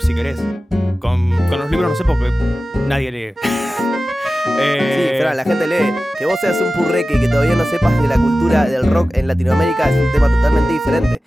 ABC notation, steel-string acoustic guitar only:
X:1
M:3/4
L:1/8
Q:1/4=178
K:Bbm
V:1 name="Steel-string acoustic guitar"
z2 [G,A,DF] z [G,A,DF] z | z2 [=A,CEF] z [A,CEF] z | z2 [B,CDA] z [B,CDA] z | z2 [B,DFA] z [B,DFA] z |
z2 [B,DEG] z [B,DEG] z | z2 [A,CEG] z [A,CEG] z | z2 [=A,CEF] z [A,CEF] z | z2 [A,B,=DF] z [A,B,DF] z |
z2 [G,A,DF] z [G,A,DF] z | z2 [=A,CEF] z [A,CEF] z | z2 [B,CDA] z [B,CDA] z |]